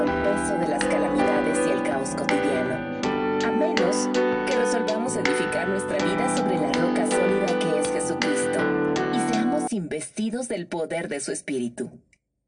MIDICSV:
0, 0, Header, 1, 6, 480
1, 0, Start_track
1, 0, Tempo, 740741
1, 47, Time_signature, 4, 2, 24, 8
1, 6269, End_track
2, 0, Start_track
2, 0, Title_t, "Tine electric piano"
2, 0, Program_c, 0, 4
2, 0, Control_c, 0, 64, 127
2, 0, Note_on_c, 0, 55, 89
2, 0, Note_on_c, 0, 59, 82
2, 0, Note_on_c, 0, 62, 84
2, 0, Note_on_c, 0, 64, 83
2, 0, Note_on_c, 0, 71, 99
2, 444, Note_off_c, 0, 55, 0
2, 446, Note_off_c, 0, 59, 0
2, 450, Note_off_c, 0, 62, 0
2, 452, Note_off_c, 0, 64, 0
2, 456, Note_off_c, 0, 71, 0
2, 517, Note_on_c, 0, 55, 76
2, 522, Note_on_c, 0, 59, 70
2, 528, Note_on_c, 0, 62, 69
2, 534, Note_on_c, 0, 64, 73
2, 539, Note_on_c, 0, 72, 71
2, 575, Note_off_c, 0, 72, 0
2, 581, Note_on_c, 0, 73, 88
2, 1378, Note_off_c, 0, 55, 0
2, 1381, Note_off_c, 0, 59, 0
2, 1384, Note_off_c, 0, 62, 0
2, 1387, Note_off_c, 0, 64, 0
2, 1411, Note_off_c, 0, 73, 0
2, 1957, Note_on_c, 0, 55, 80
2, 1964, Note_on_c, 0, 59, 71
2, 1970, Note_on_c, 0, 62, 76
2, 1976, Control_c, 0, 64, 0
2, 1976, Note_on_c, 0, 66, 77
2, 1981, Note_on_c, 0, 69, 88
2, 2095, Control_c, 0, 64, 127
2, 2390, Note_off_c, 0, 55, 0
2, 2394, Note_off_c, 0, 59, 0
2, 2397, Note_off_c, 0, 62, 0
2, 2400, Note_off_c, 0, 66, 0
2, 2402, Note_off_c, 0, 69, 0
2, 2437, Note_on_c, 0, 55, 79
2, 2442, Note_on_c, 0, 59, 73
2, 2448, Note_on_c, 0, 62, 72
2, 2454, Note_on_c, 0, 66, 73
2, 2460, Note_on_c, 0, 71, 87
2, 3299, Note_off_c, 0, 55, 0
2, 3301, Note_off_c, 0, 59, 0
2, 3304, Note_off_c, 0, 62, 0
2, 3307, Note_off_c, 0, 66, 0
2, 3310, Note_off_c, 0, 71, 0
2, 3877, Note_on_c, 0, 55, 83
2, 3883, Note_on_c, 0, 59, 74
2, 3888, Note_on_c, 0, 62, 78
2, 3894, Control_c, 0, 64, 0
2, 3894, Note_on_c, 0, 64, 74
2, 3900, Note_on_c, 0, 71, 91
2, 4000, Control_c, 0, 64, 127
2, 4310, Note_off_c, 0, 55, 0
2, 4313, Note_off_c, 0, 59, 0
2, 4316, Note_off_c, 0, 62, 0
2, 4319, Note_off_c, 0, 64, 0
2, 4322, Note_off_c, 0, 71, 0
2, 4355, Note_on_c, 0, 55, 78
2, 4361, Note_on_c, 0, 59, 74
2, 4368, Note_on_c, 0, 62, 76
2, 4373, Note_on_c, 0, 64, 72
2, 4378, Note_on_c, 0, 69, 85
2, 5218, Note_off_c, 0, 55, 0
2, 5221, Note_off_c, 0, 59, 0
2, 5224, Note_off_c, 0, 62, 0
2, 5227, Note_off_c, 0, 64, 0
2, 5229, Note_off_c, 0, 69, 0
2, 5556, Note_on_c, 0, 54, 89
2, 5562, Note_on_c, 0, 59, 81
2, 5567, Note_on_c, 0, 62, 80
2, 5573, Note_on_c, 0, 64, 83
2, 5577, Control_c, 0, 64, 0
2, 5578, Note_on_c, 0, 69, 97
2, 5706, Control_c, 0, 64, 127
2, 6204, Note_off_c, 0, 54, 0
2, 6207, Note_off_c, 0, 59, 0
2, 6209, Note_off_c, 0, 62, 0
2, 6213, Note_off_c, 0, 64, 0
2, 6215, Note_off_c, 0, 69, 0
2, 6269, End_track
3, 0, Start_track
3, 0, Title_t, "Steel-string acoustic guitar"
3, 0, Program_c, 1, 25
3, 0, Note_on_c, 1, 59, 62
3, 0, Note_on_c, 1, 64, 59
3, 45, Note_on_c, 1, 52, 81
3, 49, Note_on_c, 1, 67, 67
3, 524, Note_off_c, 1, 59, 0
3, 526, Note_on_c, 1, 59, 61
3, 763, Note_off_c, 1, 59, 0
3, 765, Note_on_c, 1, 59, 61
3, 767, Note_off_c, 1, 64, 0
3, 769, Note_on_c, 1, 62, 62
3, 771, Note_off_c, 1, 67, 0
3, 773, Note_on_c, 1, 67, 70
3, 1003, Note_off_c, 1, 59, 0
3, 1006, Note_on_c, 1, 59, 62
3, 1482, Note_off_c, 1, 59, 0
3, 1484, Note_on_c, 1, 59, 58
3, 1486, Note_off_c, 1, 62, 0
3, 1489, Note_off_c, 1, 67, 0
3, 1489, Note_on_c, 1, 62, 56
3, 1492, Note_on_c, 1, 67, 63
3, 1963, Note_off_c, 1, 52, 0
3, 1965, Note_on_c, 1, 55, 81
3, 1966, Note_off_c, 1, 67, 0
3, 1969, Note_on_c, 1, 69, 66
3, 2444, Note_off_c, 1, 59, 0
3, 2446, Note_on_c, 1, 59, 61
3, 2682, Note_off_c, 1, 59, 0
3, 2685, Note_on_c, 1, 59, 60
3, 2686, Note_off_c, 1, 62, 0
3, 2686, Note_off_c, 1, 69, 0
3, 2689, Note_on_c, 1, 66, 63
3, 2693, Note_on_c, 1, 69, 66
3, 2924, Note_off_c, 1, 59, 0
3, 2927, Note_on_c, 1, 59, 66
3, 3400, Note_off_c, 1, 66, 0
3, 3401, Note_off_c, 1, 59, 0
3, 3404, Note_off_c, 1, 69, 0
3, 3404, Note_on_c, 1, 59, 56
3, 3408, Note_on_c, 1, 66, 62
3, 3412, Note_on_c, 1, 69, 62
3, 3883, Note_off_c, 1, 55, 0
3, 3885, Note_on_c, 1, 52, 79
3, 3886, Note_off_c, 1, 69, 0
3, 3889, Note_on_c, 1, 67, 68
3, 3935, Note_off_c, 1, 66, 0
3, 4363, Note_off_c, 1, 59, 0
3, 4366, Note_on_c, 1, 59, 57
3, 4603, Note_off_c, 1, 59, 0
3, 4606, Note_off_c, 1, 67, 0
3, 4606, Note_on_c, 1, 59, 65
3, 4610, Note_on_c, 1, 62, 62
3, 4614, Note_on_c, 1, 67, 71
3, 4841, Note_off_c, 1, 59, 0
3, 4844, Note_on_c, 1, 59, 65
3, 5323, Note_off_c, 1, 59, 0
3, 5326, Note_off_c, 1, 67, 0
3, 5326, Note_on_c, 1, 59, 57
3, 5327, Note_off_c, 1, 62, 0
3, 5329, Note_on_c, 1, 62, 57
3, 5334, Note_on_c, 1, 67, 65
3, 5565, Note_on_c, 1, 50, 76
3, 5619, Note_off_c, 1, 67, 0
3, 5804, Note_off_c, 1, 50, 0
3, 5806, Note_on_c, 1, 50, 80
3, 5810, Note_on_c, 1, 66, 70
3, 5826, Note_off_c, 1, 52, 0
3, 6269, Note_off_c, 1, 50, 0
3, 6269, Note_off_c, 1, 59, 0
3, 6269, Note_off_c, 1, 62, 0
3, 6269, Note_off_c, 1, 66, 0
3, 6269, End_track
4, 0, Start_track
4, 0, Title_t, "Fingered electric bass"
4, 0, Program_c, 2, 33
4, 0, Note_on_c, 2, 40, 100
4, 319, Note_off_c, 2, 40, 0
4, 1370, Note_on_c, 2, 40, 83
4, 1471, Note_off_c, 2, 40, 0
4, 1610, Note_on_c, 2, 42, 83
4, 1711, Note_off_c, 2, 42, 0
4, 1727, Note_on_c, 2, 32, 87
4, 1931, Note_off_c, 2, 32, 0
4, 1968, Note_on_c, 2, 31, 102
4, 2274, Note_off_c, 2, 31, 0
4, 3290, Note_on_c, 2, 33, 90
4, 3391, Note_off_c, 2, 33, 0
4, 3529, Note_on_c, 2, 31, 91
4, 3630, Note_off_c, 2, 31, 0
4, 3650, Note_on_c, 2, 29, 86
4, 3853, Note_off_c, 2, 29, 0
4, 3886, Note_on_c, 2, 28, 93
4, 4192, Note_off_c, 2, 28, 0
4, 5211, Note_on_c, 2, 30, 81
4, 5311, Note_off_c, 2, 30, 0
4, 5451, Note_on_c, 2, 28, 85
4, 5566, Note_on_c, 2, 38, 96
4, 5576, Note_off_c, 2, 28, 0
4, 6076, Note_off_c, 2, 38, 0
4, 6269, End_track
5, 0, Start_track
5, 0, Title_t, "Muted fingered electric bass strokes"
5, 1247, Note_on_c, 9, 29, 43
5, 1311, Note_off_c, 9, 29, 0
5, 3171, Note_on_c, 9, 29, 47
5, 3236, Note_off_c, 9, 29, 0
5, 5087, Note_on_c, 9, 29, 47
5, 5152, Note_off_c, 9, 29, 0
5, 6269, End_track
6, 0, Start_track
6, 0, Title_t, "Drums"
6, 47, Note_on_c, 9, 36, 116
6, 112, Note_off_c, 9, 36, 0
6, 408, Note_on_c, 9, 36, 85
6, 473, Note_off_c, 9, 36, 0
6, 525, Note_on_c, 9, 26, 105
6, 590, Note_off_c, 9, 26, 0
6, 884, Note_on_c, 9, 36, 92
6, 949, Note_off_c, 9, 36, 0
6, 1246, Note_on_c, 9, 36, 85
6, 1311, Note_off_c, 9, 36, 0
6, 1484, Note_on_c, 9, 26, 114
6, 1549, Note_off_c, 9, 26, 0
6, 1725, Note_on_c, 9, 36, 76
6, 1790, Note_off_c, 9, 36, 0
6, 1965, Note_on_c, 9, 42, 75
6, 1966, Note_on_c, 9, 36, 116
6, 2030, Note_off_c, 9, 42, 0
6, 2031, Note_off_c, 9, 36, 0
6, 2207, Note_on_c, 9, 42, 64
6, 2271, Note_off_c, 9, 42, 0
6, 2444, Note_on_c, 9, 26, 106
6, 2445, Note_on_c, 9, 42, 71
6, 2509, Note_off_c, 9, 26, 0
6, 2510, Note_off_c, 9, 42, 0
6, 2685, Note_on_c, 9, 42, 69
6, 2750, Note_off_c, 9, 42, 0
6, 2803, Note_on_c, 9, 36, 92
6, 2868, Note_off_c, 9, 36, 0
6, 2924, Note_on_c, 9, 42, 71
6, 2989, Note_off_c, 9, 42, 0
6, 3164, Note_on_c, 9, 42, 53
6, 3229, Note_off_c, 9, 42, 0
6, 3404, Note_on_c, 9, 42, 70
6, 3405, Note_on_c, 9, 26, 115
6, 3469, Note_off_c, 9, 42, 0
6, 3470, Note_off_c, 9, 26, 0
6, 3527, Note_on_c, 9, 36, 84
6, 3591, Note_off_c, 9, 36, 0
6, 3885, Note_on_c, 9, 42, 77
6, 3886, Note_on_c, 9, 36, 114
6, 3950, Note_off_c, 9, 36, 0
6, 3950, Note_off_c, 9, 42, 0
6, 4126, Note_on_c, 9, 42, 64
6, 4191, Note_off_c, 9, 42, 0
6, 4247, Note_on_c, 9, 36, 91
6, 4312, Note_off_c, 9, 36, 0
6, 4366, Note_on_c, 9, 26, 111
6, 4367, Note_on_c, 9, 42, 69
6, 4431, Note_off_c, 9, 26, 0
6, 4432, Note_off_c, 9, 42, 0
6, 4606, Note_on_c, 9, 42, 69
6, 4671, Note_off_c, 9, 42, 0
6, 4723, Note_on_c, 9, 36, 97
6, 4788, Note_off_c, 9, 36, 0
6, 4845, Note_on_c, 9, 42, 70
6, 4910, Note_off_c, 9, 42, 0
6, 5085, Note_on_c, 9, 42, 53
6, 5086, Note_on_c, 9, 36, 88
6, 5150, Note_off_c, 9, 36, 0
6, 5150, Note_off_c, 9, 42, 0
6, 5324, Note_on_c, 9, 42, 69
6, 5325, Note_on_c, 9, 26, 105
6, 5389, Note_off_c, 9, 42, 0
6, 5390, Note_off_c, 9, 26, 0
6, 5565, Note_on_c, 9, 36, 78
6, 5629, Note_off_c, 9, 36, 0
6, 5806, Note_on_c, 9, 42, 77
6, 5807, Note_on_c, 9, 36, 109
6, 5871, Note_off_c, 9, 36, 0
6, 5871, Note_off_c, 9, 42, 0
6, 6047, Note_on_c, 9, 42, 65
6, 6112, Note_off_c, 9, 42, 0
6, 6269, End_track
0, 0, End_of_file